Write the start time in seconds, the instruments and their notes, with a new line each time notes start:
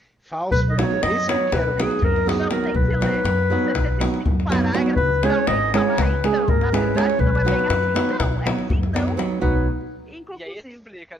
0.51 upright bass B1, clarinet B4, davul low
0.70 clarinet D#5
0.78 nylon-string guitar F#3 B3 D#4 F#4, clarinet C#5, davul high
0.91 davul high
1.03 upright bass F#2, clarinet D#5, davul high
1.27 nylon-string guitar F#3 B3 D#4 F#4, clarinet C#5, davul high
1.52 upright bass B1, clarinet B4, davul high, davul low
1.78 nylon-string guitar F#3 B3 D#4 F#4, clarinet G#4, davul high
1.91 davul high
2.02 upright bass F#2, clarinet A#4, davul low
2.16 davul high
2.26 nylon-string guitar F#3 B3 D#4 F#4, clarinet G#4, davul high
2.50 nylon-string guitar F#3 B3 D#4 F#4, clarinet A#4, davul high
2.64 davul high
2.74 upright bass B1, clarinet B4, davul low
3.01 nylon-string guitar F#3 B3 D#4 F#4, davul high
3.14 davul high
3.24 upright bass F#2, davul high
3.50 nylon-string guitar F#3 B3 D#4 F#4
3.74 upright bass B1, davul high, davul low
4.00 nylon-string guitar F#3 B3 D#4 F#4, davul high
4.14 davul high
4.25 upright bass F#2, davul low
4.40 davul high
4.50 nylon-string guitar F#3 B3 D#4 F#4, davul high
4.73 nylon-string guitar F#3 B3 D#4 F#4, davul high
4.86 davul high
4.96 upright bass C#2, clarinet B4, davul low
5.22 nylon-string guitar G#3 C#4 E4 G#4, clarinet C#5, davul high
5.35 davul high
5.47 upright bass G#1, clarinet D#5, davul high
5.74 nylon-string guitar G#3 C#4 E4 G#4, clarinet C#5, davul high
5.97 upright bass C#2, clarinet B4, davul high, davul low
6.23 nylon-string guitar G#3 C#4 E4 G#4, clarinet G#4, davul high
6.36 davul high
6.48 upright bass G#1, clarinet A#4, davul low
6.61 davul high
6.72 nylon-string guitar G#3 C#4 E4 G#4, clarinet B4, davul high
6.94 nylon-string guitar G#3 C#4 E4 G#4, clarinet C#5, davul high
7.10 davul high
7.19 upright bass B1, clarinet B4, davul low
7.35 davul high
7.45 nylon-string guitar F#3 B3 D#4 F#4, davul high
7.59 davul high
7.69 upright bass F#2, davul high
7.83 davul high
7.94 nylon-string guitar F#3 B3 D#4 F#4, davul high
8.09 davul high
8.20 upright bass B1, davul high, davul low
8.45 nylon-string guitar F#3 B3 D#4 F#4, davul high
8.59 davul high
8.70 upright bass F#2, davul low
8.83 davul high
8.94 nylon-string guitar F#3 B3 D#4 F#4, davul high
9.08 davul high
9.17 nylon-string guitar F#3 B3 D#4 F#4, davul high
9.41 upright bass B1, nylon-string guitar F#3 B3 D#4 F#4, clarinet B4, davul low